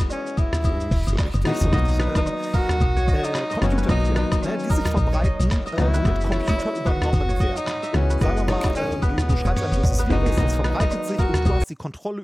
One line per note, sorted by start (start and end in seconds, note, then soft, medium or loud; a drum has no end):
0.00 1.44 E3 medium
0.00 1.45 G#3 medium
0.00 1.46 B3 medium
0.00 1.46 C#4 medium
0.00 1.47 F#4 medium
0.10 0.40 C#4 medium
0.10 low woodblock medium
0.10 shaker medium
0.26 shaker soft
0.37 1.19 E4 loud
0.37 kick loud
0.37 high agogo medium
0.37 shaker medium
0.53 cross-stick loud
0.53 mid tom loud
0.53 shaker loud
0.64 kick medium
0.64 high agogo loud
0.64 shaker medium
0.80 shaker soft
0.91 1.05 E1 medium
0.91 kick medium
0.91 open hi-hat medium
0.91 shaker medium
1.07 1.17 F#1 medium
1.07 high agogo medium
1.07 shaker loud
1.18 kick medium
1.18 cross-stick medium
1.18 clap loud
1.18 low woodblock medium
1.18 shaker medium
1.34 1.44 F#1 loud
1.34 high agogo medium
1.34 shaker soft
1.44 1.71 E3 medium
1.44 1.71 G#3 medium
1.44 1.71 B3 medium
1.44 1.72 C#4 medium
1.44 2.12 D#4 loud
1.44 1.72 F#4 medium
1.44 cross-stick loud
1.44 shaker medium
1.61 1.71 F#1 medium
1.61 mid tom loud
1.61 shaker medium
1.71 2.09 B1 loud
1.71 2.74 D#3 medium
1.71 2.75 F#3 medium
1.71 2.75 A#3 medium
1.71 2.75 B3 medium
1.71 2.76 F#4 medium
1.71 2.80 D#5 loud
1.71 kick loud
1.71 cross-stick medium
1.71 high agogo medium
1.71 shaker medium
1.88 shaker medium
2.00 2.60 B4 medium
2.00 cross-stick loud
2.00 shaker medium
2.15 2.57 D#4 loud
2.15 kick loud
2.15 cross-stick loud
2.15 high agogo medium
2.15 shaker loud
2.26 low woodblock medium
2.26 shaker medium
2.43 shaker soft
2.54 3.26 F#4 loud
2.54 3.84 A#4 medium
2.54 kick loud
2.54 high agogo medium
2.54 shaker medium
2.69 cross-stick loud
2.69 mid tom loud
2.69 shaker loud
2.80 3.17 B1 loud
2.80 kick medium
2.80 high agogo loud
2.80 shaker medium
2.97 4.11 C#5 medium
2.97 shaker soft
3.08 3.50 D#5 medium
3.08 kick medium
3.08 shaker medium
3.23 3.63 D#4 loud
3.23 high agogo medium
3.23 shaker loud
3.35 cross-stick medium
3.35 clap medium
3.35 shaker medium
3.50 3.89 D#5 medium
3.50 high agogo medium
3.50 shaker medium
3.61 3.85 F#1 medium
3.61 3.86 D#3 medium
3.61 3.87 F#3 medium
3.61 3.88 A#3 medium
3.61 3.88 B3 medium
3.61 3.88 C#4 medium
3.61 3.88 F#4 medium
3.61 cross-stick loud
3.61 shaker medium
3.78 4.16 B4 medium
3.78 shaker medium
3.88 4.25 B1 loud
3.88 4.91 D#3 medium
3.88 4.91 F#3 medium
3.88 4.91 A#3 medium
3.88 4.92 B3 medium
3.88 4.15 D#4 loud
3.88 4.92 F#4 medium
3.88 4.96 D#5 medium
3.88 kick loud
3.88 cross-stick medium
3.88 high agogo medium
3.88 shaker medium
4.04 shaker medium
4.16 4.46 D#4 medium
4.16 4.76 B4 medium
4.16 cross-stick loud
4.16 shaker medium
4.32 kick loud
4.32 cross-stick loud
4.32 high agogo medium
4.32 shaker loud
4.42 4.73 C#4 medium
4.42 low woodblock medium
4.42 shaker medium
4.59 shaker soft
4.70 5.52 D#4 medium
4.70 6.00 A#4 medium
4.70 kick loud
4.70 high agogo medium
4.70 shaker medium
4.85 cross-stick loud
4.85 mid tom medium
4.85 shaker loud
4.97 5.34 A#1 loud
4.97 kick medium
4.97 high agogo loud
4.97 shaker medium
5.13 6.28 C#5 medium
5.13 shaker soft
5.24 5.66 D#5 medium
5.24 kick medium
5.24 shaker medium
5.40 5.49 B1 medium
5.40 high agogo medium
5.40 shaker loud
5.51 kick loud
5.51 cross-stick loud
5.51 clap loud
5.51 shaker medium
5.66 6.11 D#5 medium
5.66 high agogo medium
5.66 shaker soft
5.77 6.01 C#2 medium
5.77 6.03 D#3 medium
5.77 6.03 F#3 medium
5.77 6.04 A#3 medium
5.77 6.04 B3 medium
5.77 6.44 E4 loud
5.77 6.04 F#4 medium
5.77 cross-stick medium
5.77 shaker medium
5.94 6.86 B4 medium
5.94 shaker medium
6.04 6.42 F#1 loud
6.04 7.07 E3 medium
6.04 7.07 G#3 medium
6.04 7.08 B3 medium
6.04 7.08 C#4 medium
6.04 7.08 F#4 medium
6.04 7.08 E5 loud
6.04 kick loud
6.04 cross-stick medium
6.04 high agogo medium
6.04 shaker medium
6.20 shaker medium
6.32 7.28 C#5 medium
6.32 cross-stick loud
6.32 shaker medium
6.48 6.89 E4 loud
6.48 kick loud
6.48 cross-stick loud
6.48 high agogo medium
6.48 shaker loud
6.58 low woodblock medium
6.58 shaker medium
6.75 shaker soft
6.86 7.58 F#4 loud
6.86 8.09 B4 medium
6.86 kick loud
6.86 high agogo medium
6.86 shaker medium
7.02 cross-stick loud
7.02 mid tom loud
7.02 shaker loud
7.13 7.50 F#1 loud
7.13 kick medium
7.13 high agogo medium
7.13 shaker medium
7.29 8.44 C#5 medium
7.29 shaker medium
7.40 7.89 D#5 medium
7.40 kick medium
7.40 shaker medium
7.56 7.97 D#4 loud
7.56 high agogo medium
7.56 shaker loud
7.67 cross-stick medium
7.67 clap medium
7.67 shaker medium
7.82 8.27 E5 medium
7.82 high agogo medium
7.82 shaker medium
7.93 8.17 C#2 loud
7.93 8.18 E3 medium
7.93 8.19 G#3 medium
7.93 8.20 B3 medium
7.93 8.20 C#4 medium
7.93 8.22 C#4 loud
7.93 8.20 F#4 medium
7.93 cross-stick medium
7.93 shaker medium
8.10 9.02 B4 medium
8.10 shaker medium
8.20 8.58 F#1 loud
8.20 9.23 E3 medium
8.20 9.23 G#3 medium
8.20 9.24 B3 medium
8.20 8.51 B3 loud
8.20 9.24 C#4 medium
8.20 9.24 F#4 medium
8.20 9.28 D#5 loud
8.20 kick loud
8.20 cross-stick medium
8.20 high agogo medium
8.20 shaker medium
8.37 shaker medium
8.48 8.76 D#4 loud
8.48 9.45 C#5 medium
8.48 cross-stick loud
8.48 open hi-hat medium
8.48 shaker medium
8.64 kick loud
8.64 cross-stick loud
8.64 high agogo medium
8.64 shaker loud
8.75 9.05 C#4 loud
8.75 low woodblock medium
8.75 shaker medium
8.91 shaker soft
9.02 10.11 B3 medium
9.02 9.99 B4 medium
9.02 kick loud
9.02 high agogo medium
9.02 shaker medium
9.18 cross-stick loud
9.18 mid tom loud
9.18 shaker loud
9.29 kick medium
9.29 high tom medium
9.29 high agogo medium
9.29 shaker medium
9.45 9.55 E1 medium
9.45 9.56 C#5 medium
9.45 shaker soft
9.56 10.71 C#5 medium
9.56 open hi-hat medium
9.56 mid tom medium
9.56 shaker medium
9.72 9.82 F#1 medium
9.72 mid tom medium
9.72 high agogo medium
9.72 shaker loud
9.83 10.07 G#1 medium
9.83 kick loud
9.83 mid tom loud
9.83 low woodblock medium
9.83 shaker medium
9.98 10.64 B4 medium
9.98 high agogo medium
9.98 shaker medium
10.09 10.34 F#1 medium
10.09 10.36 E3 medium
10.09 10.36 G#3 medium
10.09 10.36 B3 medium
10.09 10.37 C#4 medium
10.09 10.77 D#4 loud
10.09 10.37 F#4 loud
10.09 floor tom loud
10.09 shaker medium
10.26 11.63 G#4 medium
10.26 floor tom loud
10.26 shaker medium
10.36 10.74 B1 loud
10.36 11.39 D#3 medium
10.36 11.40 F#3 medium
10.36 11.40 A#3 medium
10.36 11.40 B3 medium
10.36 11.41 F#4 medium
10.36 11.45 D#5 loud
10.36 kick loud
10.36 cross-stick medium
10.36 high agogo medium
10.36 shaker medium
10.53 shaker medium
10.64 11.25 B4 medium
10.64 cross-stick loud
10.64 shaker medium
10.80 11.21 D#4 loud
10.80 kick loud
10.80 cross-stick loud
10.80 high agogo medium
10.80 shaker loud
10.91 low woodblock medium
10.91 shaker medium
11.08 shaker soft
11.18 11.64 F#4 loud
11.18 11.64 A#4 medium
11.18 kick loud
11.18 high agogo medium
11.18 shaker medium
11.34 cross-stick loud
11.34 mid tom loud
11.34 shaker loud
11.45 11.64 B1 loud
11.45 kick medium
11.45 high agogo loud
11.45 shaker medium